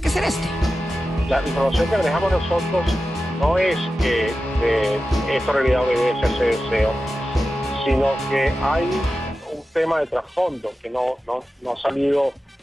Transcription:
<<
  \new Staff \with { instrumentName = "Overdriven electric guitar" } { \clef bass \time 4/4 \key e \major \tempo 4 = 107 <e, b, e gis b gis'>8. <e gis b gis'>16 <e, b, e gis b gis'>8 <e gis b gis'>8. <e gis b gis'>16 <e gis b gis'>8 <e, b, e gis b gis'>8. <e gis b gis'>16 | <e, b, e gis b gis'>8. <e gis b gis'>16 <e, b, e gis b gis'>8 <e gis b gis'>8. <e gis b gis'>16 <e gis b gis'>8 <e, b, e gis b gis'>8 <cis e gis cis' e'>16 <gis cis' e'>16 | <cis e gis cis' e'>8. <gis cis' e'>16 <cis e gis cis' e'>8 <e gis cis' e'>8. <gis cis' e'>16 <e gis cis' e'>8 <cis e gis cis' e'>8. <gis cis' e'>16 | <cis e gis cis' e'>8. <gis cis' e'>16 <cis e gis cis' e'>8 <e gis cis' e'>8. <gis cis' e'>16 <e gis cis' e'>8 <cis e gis cis' e'>8. <gis cis' e'>16 |
<e gis b e'>8 r2. r8 | }
  \new Staff \with { instrumentName = "Overdriven electric guitar" } { \clef bass \time 4/4 \key e \major e8 e8 gis8 b8 gis8 b8 e8 gis8 | e8 e8 gis8 b8 gis8 b8 e8 cis8 | cis8 cis8 gis8 cis'8 gis8 cis'8 cis8 gis8 | cis8 cis8 gis8 cis'8 gis8 cis'8 cis8 gis8 |
<e gis b e'>8 r2. r8 | }
  \new Staff \with { instrumentName = "Fingered electric bass" } { \clef bass \time 4/4 \key e \major e,8 e16 e,16 e8 e,16 e16 e,16 r16 e8 e,8 e16 e,16 | e,8 e16 e,16 e8 e,16 e16 e,16 r16 e8 dis,8 cis,16 cis,16 | cis,8 cis16 cis,16 cis8 cis,16 cis16 cis,16 r16 cis8 cis,8 cis16 cis,16 | cis,8 cis16 cis,16 cis8 cis,16 cis16 cis,16 r16 cis8 cis,8 cis16 cis,16 |
e,,8 r2. r8 | }
  \new DrumStaff \with { instrumentName = "Drums" } \drummode { \time 4/4 bd8 hh8 <bd sn>8 hh8 bd8 hh8 <bd sn>8 hh8 | bd8 hh8 <bd sn>8 hh8 bd8 hh8 <bd sn>8 hh8 | bd8 hh8 <bd sn>8 hh8 bd8 hh8 <bd sn>8 hh8 | bd8 hh8 <bd sn>8 hh8 bd8 hh8 bd16 bd16 bd16 sn16 |
<cymc bd>4 r4 r4 r4 | }
>>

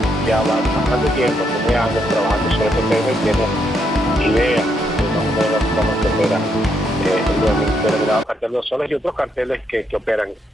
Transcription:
<<
  \new Staff \with { instrumentName = "Tonewheel organ" } { \time 4/4 \key a \mixolydian \tempo 4 = 145 r4 e'4 fis'4 a'4 | a'2. r4 | r4 e'4 fis'4 fis'4 | a'2. r4 |
r4 e'4 fis'4 fis'4 | }
  \new Staff \with { instrumentName = "Overdriven electric guitar" } { \time 4/4 \key a \mixolydian <g b d' b'>8 <g b d' b'>8 <g b d' b'>8 <g b d' b'>8 <d d' fis' a'>8 <d d' fis' a'>8 <d d' fis' a'>8 <d d' fis' a'>8 | <a, a cis' e' a'>8 <a, a cis' e' a'>8 <a, a cis' e' a'>8 <a, a cis' e' a'>8 <a, a cis' e' a'>8 <a, a cis' e' a'>8 <a, a cis' e' a'>8 <a, a cis' e' a'>8 | <g b d' b'>8 <g b d' b'>8 <g b d' b'>8 <g b d' b'>8 <d d' fis' a'>8 <d d' fis' a'>8 <d d' fis' a'>8 <d d' fis' a'>8 | <a, a cis' e' a'>8 <a, a cis' e' a'>8 <a, a cis' e' a'>8 <a, a cis' e' a'>8 <a, a cis' e' a'>8 <a, a cis' e' a'>8 <a, a cis' e' a'>8 <a, a cis' e' a'>8 |
<g, d g b d' g'>8 <g, d g b d' g'>8 <g, d g b d' g'>8 <g, d g b d' g'>8 <d a d' fis'>8 <d a d' fis'>8 <d a d' fis'>8 <d a d' fis'>8 | }
  \new Staff \with { instrumentName = "Overdriven electric guitar" } { \time 4/4 \key a \mixolydian <g, d g b d'>8 <g, d g b d'>8 <g, d g b d'>8 <g, d g b d'>8 <d fis a d'>8 <d fis a d'>8 <d fis a d'>8 <d fis a d'>8 | <a, e a cis' e'>8 <a, e a cis' e'>8 <a, e a cis' e'>8 <a, e a cis' e'>8 <a, e a cis' e'>8 <a, e a cis' e'>8 <a, e a cis' e'>8 <a, e a cis' e'>8 | <g, d g b d'>8 <g, d g b d'>8 <g, d g b d'>8 <g, d g b d'>8 <d fis a d'>8 <d fis a d'>8 <d fis a d'>8 <d fis a d'>8 | <a, e a cis' e'>8 <a, e a cis' e'>8 <a, e a cis' e'>8 <a, e a cis' e'>8 <a, e a cis' e'>8 <a, e a cis' e'>8 <a, e a cis' e'>8 <a, e a cis' e'>8 |
<g, d g b d'>8 <g, d g b d'>8 <g, d g b d'>8 <g, d g b d'>8 <d fis a d'>8 <d fis a d'>8 <d fis a d'>8 <d fis a d'>8 | }
  \new Staff \with { instrumentName = "Overdriven electric guitar" } { \clef bass \time 4/4 \key a \mixolydian <g, d g>4. <g, d g>8 <d a d'>4. <d a d'>8 | <a, e a>4. <a, e a>2~ <a, e a>8 | <g, d g>4. <g, d g>8 <d a d'>4. <d a d'>8 | <a, e a>4. <a, e a>2~ <a, e a>8 |
<g, d g>4. <g, d g>8 <d a d'>4. <d a d'>8 | }
  \new Staff \with { instrumentName = "Picked electric bass" } { \clef bass \time 4/4 \key a \mixolydian g,,8 e,,8 r8. d,16 d,8 r4. | a,,8 fis,,8 r8. e,16 a,,16 r16 fis,,16 a,4 a,,16 | g,,8 e,,8 r8. d,16 d,8 r4. | a,,8 fis,,8 r8. e,16 a,,16 r16 fis,,16 a,4 a,16 |
g,,8 e,,8 r8. d,16 d,8 r4. | }
  \new DrumStaff \with { instrumentName = "Drums" } \drummode { \time 4/4 <hho bd>8 hho8 <hho sn>8 <hho bd>8 <hho bd>8 <hho bd>16 sn16 <hho sn>8 hho8 | <hho bd>8 hho8 <hho sn>8 <hho bd>8 <hho bd>8 <hho bd>8 <hho sn>8 sn16 sn16 | <cymc bd>8 hho8 <hho sn>8 <hho bd>8 <hho bd>8 <hho bd>8 <hho sn>8 hho16 sn16 | <hho bd>8 hho8 <hho sn>8 <hho bd>8 <hho bd>8 <hho bd>8 <hho sn>8 hho8 |
<hho bd>8 hho8 <hho sn>8 <hho bd>8 <hho bd>8 <hho bd>8 <hho sn>8 hho8 | }
>>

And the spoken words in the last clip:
ya bastante tiempo, tiene años trabajando sobre este tema y tiene idea de más o menos cómo es que opera el denominado cartel de los soles y otros carteles que, que operan,